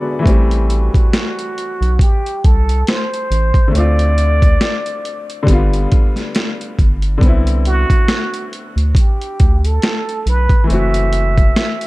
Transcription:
Already playing: upright piano D3 G#3 B3 F#4 D5 E5 G#5 A5 B5
0.19 upright piano E3 A3
0.26 analog synth bass A1, upright piano G3 C4, kick, closed hi-hat
0.51 closed hi-hat
0.70 muted trumpet F#4, closed hi-hat
0.94 kick, closed hi-hat
1.13 snare, closed hi-hat
1.39 closed hi-hat
1.58 closed hi-hat
1.81 analog synth bass B1, closed hi-hat
1.99 muted trumpet G4, kick, closed hi-hat
2.26 closed hi-hat
2.44 analog synth bass C2, muted trumpet A4, kick, closed hi-hat
2.69 closed hi-hat
2.87 muted trumpet C5, snare, closed hi-hat
3.14 closed hi-hat
3.31 analog synth bass A1, closed hi-hat
3.54 kick, closed hi-hat
3.68 upright piano D3 A3
3.75 analog synth bass D2, upright piano C4 F4, muted trumpet D5, closed hi-hat
3.99 closed hi-hat
4.18 closed hi-hat
4.42 kick, closed hi-hat
4.61 snare, closed hi-hat
4.86 closed hi-hat
5.05 closed hi-hat
5.30 closed hi-hat
5.43 upright piano D3 G3
5.47 analog synth bass G1, upright piano B3, kick, closed hi-hat
5.53 upright piano F4
5.73 closed hi-hat
5.92 kick, closed hi-hat
6.16 snare, closed hi-hat
6.35 snare, closed hi-hat
6.61 closed hi-hat
6.79 analog synth bass G1, kick, closed hi-hat
7.02 closed hi-hat
7.18 upright piano D3 B3, kick
7.22 analog synth bass C2, upright piano C4, closed hi-hat
7.28 upright piano E4
7.47 closed hi-hat
7.65 muted trumpet F#4, closed hi-hat
7.90 kick, closed hi-hat
8.08 snare, closed hi-hat
8.34 closed hi-hat
8.53 closed hi-hat
8.76 analog synth bass D2, closed hi-hat
8.95 muted trumpet G4, kick, closed hi-hat
9.21 closed hi-hat
9.40 analog synth bass D2, kick, closed hi-hat
9.65 muted trumpet A4, closed hi-hat
9.82 snare, closed hi-hat
10.09 closed hi-hat
10.26 analog synth bass B1, muted trumpet B4, closed hi-hat
10.49 kick, closed hi-hat
10.64 upright piano E3 A3
10.70 analog synth bass F#1, upright piano C4, muted trumpet E5, closed hi-hat
10.74 upright piano F#4
10.94 closed hi-hat
11.13 closed hi-hat
11.38 kick, closed hi-hat
11.56 snare, closed hi-hat
11.81 closed hi-hat

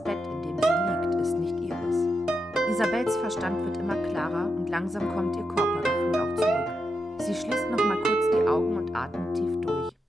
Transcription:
0.05 steel-string acoustic guitar F2 F4
0.58 steel-string acoustic guitar D#4
0.62 resonator guitar played with a steel bar F5
0.87 steel-string acoustic guitar F2
1.71 steel-string acoustic guitar F2 F4
2.28 resonator guitar played with a steel bar D#5
2.54 steel-string acoustic guitar F2, resonator guitar played with a steel bar C5
2.84 resonator guitar played with a steel bar C5
3.06 steel-string acoustic guitar A4
3.37 steel-string acoustic guitar F2 F4
3.91 steel-string acoustic guitar D#4
4.17 steel-string acoustic guitar F2
5.00 steel-string acoustic guitar F2 F4
5.57 resonator guitar played with a steel bar G#4
5.83 steel-string acoustic guitar F2, resonator guitar played with a steel bar C5
6.14 resonator guitar played with a steel bar D#5
6.38 steel-string acoustic guitar A4, resonator guitar played with a steel bar F5
6.66 steel-string acoustic guitar F2 F4
7.19 steel-string acoustic guitar D#4
7.48 steel-string acoustic guitar F2, resonator guitar played with a steel bar C5
7.78 resonator guitar played with a steel bar G#4
8.05 resonator guitar played with a steel bar A4
8.32 steel-string acoustic guitar F2 F4
9.14 steel-string acoustic guitar F2
9.68 steel-string acoustic guitar A4

